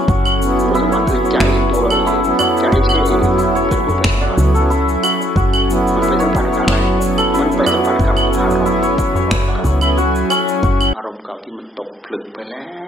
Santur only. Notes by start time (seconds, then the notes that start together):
Already playing: C#4 E4 C#5 F#5
0.09 F#4
0.75 E4
0.92 C#5
1.08 F#4
1.25 C#5
1.58 F#5
1.90 A4
2.06 E4
2.39 F#4
2.72 F#4
3.38 E4
3.55 C#5
3.71 F#4
3.88 C#5
4.21 F#5
4.54 A4
4.70 E4
5.03 F#4
5.36 F#4
6.02 E4
6.19 C#5
6.35 F#4
6.52 C#5
6.85 F#5
7.18 A4
7.34 E4
7.67 F#4
8.00 F#4
8.66 E4
8.82 C#5
8.99 F#4
9.16 C#5
9.48 F#5
9.81 E4
9.97 F#4
10.30 C#4
10.63 F#4